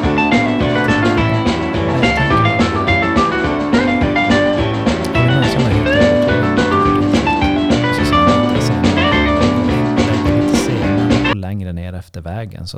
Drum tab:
HH |----p-------p---|----p-------p---|----p-------p---|----p-------p---|
SD |o-o-o-o-ooo-o-o-|o-o-o-o-o-ooo-oo|o-o-o-o-o-o-o-oo|o-o-o-o-o-ooo-oo|
BD |o---o---o---o---|o---o---o---o---|o---o---o---o---|o---o---o---o---|

HH |----p-------p---|----p-------p---|----p-------p---|----p-------p---|
SD |o-o-o-o-o-o-o-o-|o-ooo-ooo-o-o-oo|o-ooo-ooo-o-o-oo|o-ooo-ooo-o-o-oo|
BD |o---o---o---o---|o---o---o---o---|o---o---o---o---|o---o---o---o---|

HH |----p-------p---|----p-------p---|
SD |o-ooo-ooo-o-o-o-|o-ooo-ooo-o-o-o-|
BD |o---o---o---o---|o---o---o---o---|